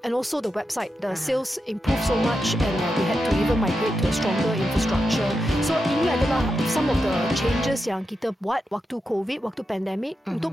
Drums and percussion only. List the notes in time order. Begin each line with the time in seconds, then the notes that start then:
0.43 closed hi-hat
0.80 closed hi-hat
1.16 closed hi-hat
1.52 closed hi-hat
1.88 kick, snare, ride
2.06 kick, ride
2.24 snare, ride
2.42 ride
2.60 kick, snare, ride
2.79 ride
2.96 snare, ride
3.13 ride
3.31 kick, snare, ride
3.50 kick, ride
3.67 snare, ride
3.86 ride
4.03 kick, snare, ride
4.21 ride
4.38 snare, ride
4.57 ride
4.76 kick, snare, ride
4.94 kick, ride
5.12 snare, ride
5.30 ride
5.49 kick, snare, ride
5.67 ride
5.85 snare, ride
6.03 ride
6.22 kick, snare, ride
6.40 kick, ride
6.58 snare, ride
6.76 ride
6.94 kick, snare, ride
7.12 ride
7.30 snare, ride
7.48 kick, crash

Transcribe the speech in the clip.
And also the website the sales improved so much and uh, we had to even migrate to a stronger infrastructure. So ini adalah some of the changes yang kita buat waktu covid waktu pandemic untuk